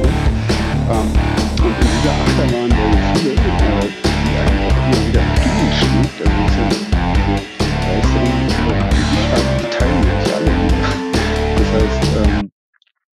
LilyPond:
<<
  \new Staff \with { instrumentName = "Electric slide guitar" } { \time 4/4 \key d \minor \tempo 4 = 135 r1 | r1 | r1 | r1 |
r1 | r8 <f' d''>8 <f' d''>8 <f' d''>8 <a' c''>8 <a' c''>8 <a' c''>8 <c' a'>8 | <c' a'>8 <c' a'>8 a'2. | }
  \new Staff \with { instrumentName = "Distorted electric guitar" } { \clef bass \time 4/4 \key d \minor <d, a, d>8 <d, a,>8 <d, a, d>8 <d, a,>8 <d, a,>8 <d, a, d>8 <d, a,>8 <c g c'>8 | d,4 c8 r8 f,8 g,8 r8 f,8 | g,8 r8 d,4 g,8 c8 d,8 d,8 | d,4 c8 r8 f,8 g,8 r8 f,8 |
g,8 r8 d,4 c4 d,8 g,8 | d,4 c8 r8 f,8 g,8 r8 f,8 | g,8 r8 d,4 g,8 c8 d,8 d,8 | }
  \new Staff \with { instrumentName = "Picked electric bass" } { \clef bass \time 4/4 \key d \minor d,,4 d,,8 d,,8 d,,8 d,,8 d,,8 c,8 | d,,4 c,8 r8 f,,8 g,,8 r8 f,,8 | g,,8 r8 d,,4 g,,8 c,8 d,,8 d,,8 | d,,4 c,8 r8 f,,8 g,,8 r8 f,,8 |
g,,8 r8 d,,4 c,4 d,,8 g,,8 | d,,4 c,8 r8 f,,8 g,,8 r8 f,,8 | g,,8 r8 d,,4 g,,8 c,8 d,,8 d,,8 | }
  \new DrumStaff \with { instrumentName = "Drums" } \drummode { \time 4/4 <hho bd>8 bd8 <hho sn>4 hho8 bd8 <hho sn>8 bd8 | <cymc bd>8 cymr8 <cymr sn>8 cymr8 <bd cymr>8 <bd cymr>8 <cymr sn>8 <bd cymr>8 | <bd cymr>8 cymr8 <cymr sn>8 cymr8 <bd cymr>8 <bd cymr>8 <cymr sn>8 <bd cymr>8 | <cymc bd>8 cymr8 <cymr sn>8 cymr8 <bd cymr>8 <bd cymr>8 <cymr sn>8 <bd cymr>8 |
<bd cymr>8 cymr8 <cymr sn>8 cymr8 <bd cymr>8 cymr8 sn16 tommh16 toml16 tomfh16 | <cymc bd>8 cymr8 <cymr sn>8 cymr8 <bd cymr>8 <bd cymr>8 <cymr sn>8 <bd cymr>8 | <bd cymr>8 cymr8 <cymr sn>8 cymr8 <bd cymr>8 <bd cymr>8 <cymr sn>8 <bd cymr>8 | }
>>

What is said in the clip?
und. Ähm, und in dieser Achterbahn der Gefühle, äh, die einem auch immer wieder entgegenschlägt, also es ist ja diese, diese Begeisterung, äh, die ich habe, die teilen ja nicht alle hier. Das heißt, ähm,